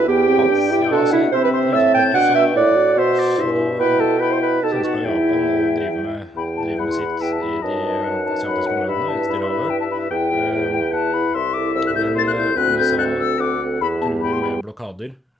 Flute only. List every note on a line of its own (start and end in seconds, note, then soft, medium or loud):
0.08 0.70 G5 medium
0.71 0.91 G5 medium
0.92 1.13 A5 medium
1.12 1.32 E5 medium
1.33 1.42 C6 medium
1.43 1.52 B5 medium
1.53 1.59 C6 medium
1.73 1.79 E6 medium
1.95 2.16 G6 medium
2.15 2.35 F#6 medium
2.38 2.44 E6 medium
2.57 2.96 D6 medium
2.98 3.51 C6 medium
3.79 4.01 B5 medium
4.00 4.20 A5 medium
4.21 4.34 B5 medium
4.33 4.41 C6 medium
4.42 4.62 B5 medium
4.63 4.73 A5 medium
4.75 4.84 G5 medium
4.85 5.07 F#5 medium
5.06 6.15 E5 medium
6.37 6.43 B5 medium
6.57 6.63 A5 medium
6.79 6.84 B5 medium
6.91 7.02 C6 soft
7.01 7.23 B5 medium
7.22 7.34 G5 medium
7.33 7.43 A5 soft
7.42 7.64 B5 medium
7.63 8.24 A5 medium
8.25 8.46 A5 soft
8.47 8.68 B5 medium
8.67 8.88 F#5 medium
8.88 9.10 B5 medium
9.09 9.32 A5 medium
9.30 9.40 B5 medium
9.42 9.49 C6 medium
9.49 9.71 B5 medium
9.70 9.80 G5 medium
9.80 9.85 A5 medium
9.91 9.97 B5 medium
10.12 10.51 G5 medium
10.74 10.80 G5 medium
10.93 11.15 A5 medium
11.14 11.36 B5 medium
11.34 11.55 C6 medium
11.54 11.74 D6 medium
11.75 11.85 E6 medium
11.87 11.91 F#6 medium
11.96 12.02 G6 medium
12.18 12.22 A6 medium
12.28 12.32 F#6 medium
12.38 12.59 G6 medium
12.58 12.78 F#6 loud
12.78 12.98 G6 medium
12.98 13.04 F#6 medium
13.19 13.42 E6 medium
13.41 13.61 D6 medium
13.81 13.87 B5 medium
14.01 14.07 A5 medium
14.21 14.34 B5 medium
14.32 14.41 C6 medium
14.42 14.48 B5 medium